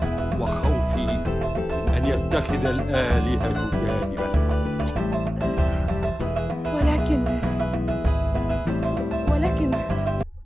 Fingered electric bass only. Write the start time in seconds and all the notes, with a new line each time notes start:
0.02 E1
0.64 B1
1.25 E1
1.87 E1
2.49 F#1
3.10 A1
3.72 G1
4.34 D2
4.95 A1
5.57 F1
6.20 E1
6.81 B1
7.42 B1
8.04 G#1
8.65 A1
9.27 A1
9.89 G1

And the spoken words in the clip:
وخوفي من أن يتخذ الآلهة جانب الحق. آه، ولكن ولكن